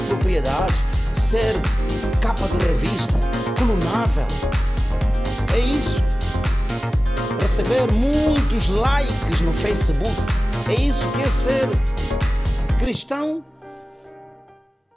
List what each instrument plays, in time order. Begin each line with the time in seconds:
Already playing: tine electric piano A#3 C#4 F4 G#4 C5, clean electric guitar C#4
0.09 analog synth bass A#2, clean electric guitar C#4 F4, closed hi-hat, tambourine
0.20 analog synth bass D#2, clean electric guitar D#3 A#3 C#4 G#4, kick, closed hi-hat, tambourine
0.34 closed hi-hat, tambourine
0.44 analog synth bass D#1, clean electric guitar D#3 A#3 C#4 G#4, open hi-hat, tambourine
0.58 analog synth bass D#1, tine electric piano A#3 D#4 F4 G#4 C#5, tambourine
0.68 analog synth bass D#2, clean electric guitar D#3 A#3 C#4 G#4, kick, clap, closed hi-hat, tambourine
0.82 closed hi-hat, tambourine
0.92 analog synth bass D#1, clean electric guitar D#3 A#3 C#4 G#4, kick, open hi-hat, tambourine
1.06 analog synth bass D#1, closed hi-hat, tambourine
1.16 analog synth bass G#2, clean electric guitar F3 A#3 C4 G4, kick, closed hi-hat, tambourine
1.29 tine electric piano A#3 D#4 F4 G4 C5, clean electric guitar A#3 C4 G4, closed hi-hat, tambourine
1.40 analog synth bass G#1, clean electric guitar F3 A#3 C4 G4, open hi-hat, tambourine
1.54 analog synth bass G#1, closed hi-hat, tambourine
1.65 analog synth bass G#2, clean electric guitar F3 A#3 G4, kick, clap, closed hi-hat, tambourine
1.78 tine electric piano A#3 D#4 F4 G4 C5, closed hi-hat, tambourine
1.89 analog synth bass G#1, clean electric guitar F3 A#3 C4 G4, open hi-hat, tambourine
2.02 analog synth bass G#1, tine electric piano G#3 D#4 F4 G4 C5, clean electric guitar A#3 C4 G4, tambourine
2.13 analog synth bass F2, clean electric guitar D#3 G#3 C4 G4, kick, closed hi-hat, tambourine
2.26 closed hi-hat, tambourine
2.36 analog synth bass F1, clean electric guitar D#3 G#3 C4 G4, open hi-hat, tambourine
2.50 analog synth bass F1, tine electric piano G#3 D#4 F4 G4 C5, closed hi-hat, tambourine
2.61 analog synth bass F2, clean electric guitar D#3 G#3 C4 G4, kick, clap, closed hi-hat, tambourine
2.74 closed hi-hat, tambourine
2.84 analog synth bass A#2, clean electric guitar G#3 C#4 F4, open hi-hat, tambourine
2.98 analog synth bass A#2, closed hi-hat, tambourine
3.09 analog synth bass A#1, kick, closed hi-hat, tambourine
3.21 tine electric piano A#3 C#4 F4 G#4 C5, clean electric guitar C#4 F4, closed hi-hat, tambourine
3.33 analog synth bass A#2, clean electric guitar G#3 C#4 F4, tine electric piano A#3 C#4 F4 G#4 C5, open hi-hat, tambourine
3.46 analog synth bass A#2, tine electric piano A#3 C#4 F4 G#4 C5, tambourine
3.57 analog synth bass A#1, clean electric guitar G#3 C#4 F4, kick, clap, closed hi-hat, tambourine
3.70 closed hi-hat, tambourine
3.80 analog synth bass A#2, clean electric guitar G#3 C#4 F4, open hi-hat, tambourine
3.93 analog synth bass A#2, clean electric guitar C#4 F4, closed hi-hat, tambourine
4.05 analog synth bass D#2, clean electric guitar D#3 A#3 C#4 G#4, kick, closed hi-hat, tambourine
4.18 closed hi-hat, tambourine
4.29 analog synth bass D#1, clean electric guitar D#3 A#3 C#4 G#4, open hi-hat, tambourine
4.42 analog synth bass D#1, tine electric piano A#3 D#4 F4 G#4 C#5, closed hi-hat, tambourine
4.53 analog synth bass D#2, clean electric guitar D#3 A#3 C#4 G#4, kick, clap, closed hi-hat, tambourine
4.66 closed hi-hat, tambourine
4.77 analog synth bass D#1, clean electric guitar D#3 A#3 C#4 G#4, kick, open hi-hat, tambourine
4.90 analog synth bass D#1, tambourine
5.01 analog synth bass G#2, clean electric guitar F3 A#3 C4 G4, kick, closed hi-hat, tambourine
5.14 tine electric piano A#3 D#4 F4 G4 C5, clean electric guitar A#3 C4 G4, closed hi-hat, tambourine
5.24 analog synth bass G#1, clean electric guitar F3 A#3 C4 G4, open hi-hat, tambourine
5.38 analog synth bass G#1, closed hi-hat, tambourine
5.49 analog synth bass G#2, clean electric guitar F3 A#3 C4 G4, kick, clap, closed hi-hat, tambourine
5.61 tine electric piano A#3 D#4 F4 G4 C5, closed hi-hat, tambourine
5.72 analog synth bass G#1, clean electric guitar F3 A#3 C4 G4, open hi-hat, tambourine
5.85 analog synth bass G#1, tine electric piano G#3 D#4 F4 G4 C5, clean electric guitar A#3 C4 G4, closed hi-hat, tambourine
5.96 analog synth bass F2, clean electric guitar D#3 G#3 G4, kick, closed hi-hat, tambourine
6.10 closed hi-hat, tambourine
6.20 analog synth bass F1, clean electric guitar D#3 G#3 C4 G4, open hi-hat, tambourine
6.34 analog synth bass F1, tine electric piano G#3 D#4 F4 G4 C5, closed hi-hat, tambourine
6.45 analog synth bass F2, clean electric guitar D#3 G#3 C4 G4, kick, clap, closed hi-hat, tambourine
6.58 closed hi-hat, tambourine
6.69 analog synth bass A#2, clean electric guitar G#3 C#4 F4, open hi-hat, tambourine
6.82 analog synth bass A#2, closed hi-hat, tambourine
6.93 analog synth bass A#1, kick, closed hi-hat, tambourine
7.05 tine electric piano A#3 C#4 F4 G#4 C5, clean electric guitar C#4 F4, closed hi-hat, tambourine
7.16 analog synth bass A#2, clean electric guitar G#3 C#4 F4, tine electric piano A#3 C#4 F4 G#4 C5, open hi-hat, tambourine
7.29 analog synth bass A#2, tine electric piano A#3 C#4 F4 G#4 C5, closed hi-hat, tambourine
7.41 analog synth bass A#1, clean electric guitar G#3 C#4 F4, kick, clap, closed hi-hat, tambourine
7.54 closed hi-hat, tambourine
7.64 analog synth bass A#2, clean electric guitar G#3 C#4 F4, open hi-hat, tambourine
7.78 analog synth bass A#2, clean electric guitar C#4 F4, closed hi-hat, tambourine
7.89 analog synth bass D#2, clean electric guitar D#3 A#3 C#4 G#4, kick, closed hi-hat, tambourine
8.02 closed hi-hat, tambourine
8.12 analog synth bass D#1, clean electric guitar D#3 A#3 C#4 G#4, open hi-hat, tambourine
8.26 analog synth bass D#1, tine electric piano A#3 D#4 F4 G#4 C#5, closed hi-hat, tambourine
8.37 analog synth bass D#2, clean electric guitar D#3 A#3 C#4 G#4, kick, clap, closed hi-hat, tambourine
8.50 closed hi-hat, tambourine
8.60 analog synth bass D#1, clean electric guitar D#3 A#3 C#4 G#4, kick, open hi-hat, tambourine
8.74 analog synth bass D#1, closed hi-hat, tambourine
8.85 analog synth bass G#2, clean electric guitar F3 A#3 C4 G4, kick, closed hi-hat, tambourine
8.97 tine electric piano A#3 D#4 F4 G4 C5, clean electric guitar A#3 C4 G4, closed hi-hat, tambourine
9.08 analog synth bass G#1, clean electric guitar F3 A#3 C4 G4, open hi-hat, tambourine
9.22 analog synth bass G#1, closed hi-hat, tambourine
9.33 analog synth bass G#2, clean electric guitar F3 A#3 C4 G4, kick, clap, closed hi-hat, tambourine
9.45 tine electric piano A#3 D#4 F4 G4 C5, closed hi-hat, tambourine
9.57 analog synth bass G#1, clean electric guitar F3 A#3 C4 G4, open hi-hat, tambourine
9.69 analog synth bass G#1, tine electric piano G#3 D#4 F4 G4 C5, clean electric guitar A#3 C4 G4, closed hi-hat, tambourine
9.81 analog synth bass F2, clean electric guitar D#3 G#3 C4 G4, kick, closed hi-hat, tambourine
9.94 closed hi-hat, tambourine
10.04 analog synth bass F1, clean electric guitar D#3 G#3 C4 G4, open hi-hat, tambourine
10.17 analog synth bass F1, tine electric piano G#3 D#4 F4 G4 C5, closed hi-hat, tambourine
10.28 analog synth bass F2, clean electric guitar D#3 G#3 C4 G4, kick, clap, closed hi-hat, tambourine
10.42 closed hi-hat, tambourine
10.52 analog synth bass A#2, clean electric guitar G#3 C#4 F4, open hi-hat, tambourine
10.66 analog synth bass A#2, closed hi-hat, tambourine
10.77 analog synth bass A#1, kick, closed hi-hat, tambourine
10.89 tine electric piano A#3 C#4 F4 G#4 C5, clean electric guitar C#4 F4, closed hi-hat, tambourine
11.00 analog synth bass A#2, clean electric guitar G#3 C#4 F4, tine electric piano A#3 C#4 F4 G#4 C5, open hi-hat, tambourine
11.13 analog synth bass A#2, tine electric piano A#3 C#4 F4 G#4 C5, closed hi-hat, tambourine
11.25 analog synth bass A#1, clean electric guitar G#3 C#4 F4, kick, clap, closed hi-hat, tambourine
11.38 closed hi-hat, tambourine
11.48 analog synth bass A#2, clean electric guitar G#3 C#4 F4, open hi-hat, tambourine
11.62 analog synth bass A#2, clean electric guitar C#4 F4, closed hi-hat, tambourine
11.72 analog synth bass D#2, clean electric guitar D#3 A#3 C#4 G#4, kick, closed hi-hat, tambourine
11.86 closed hi-hat, tambourine
11.96 analog synth bass D#1, clean electric guitar D#3 A#3 C#4 G#4, open hi-hat, tambourine
12.10 analog synth bass D#1, tine electric piano A#3 D#4 F4 G#4 C#5, closed hi-hat, tambourine
12.21 analog synth bass D#2, clean electric guitar D#3 A#3 C#4 G#4, kick, clap, closed hi-hat, tambourine
12.35 closed hi-hat, tambourine
12.45 analog synth bass D#1, clean electric guitar D#3 A#3 C#4 G#4, kick, open hi-hat, tambourine
12.58 analog synth bass D#1, closed hi-hat, tambourine
12.69 analog synth bass G#2, clean electric guitar F3 A#3 C4 G4, kick, closed hi-hat, tambourine
12.81 tine electric piano A#3 D#4 F4 G4 C5, clean electric guitar C4 G4, closed hi-hat, tambourine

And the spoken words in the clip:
propriedades, ser capa de revista, colunável. É isso. Receber muitos likes no Facebook. É isso que é ser cristão?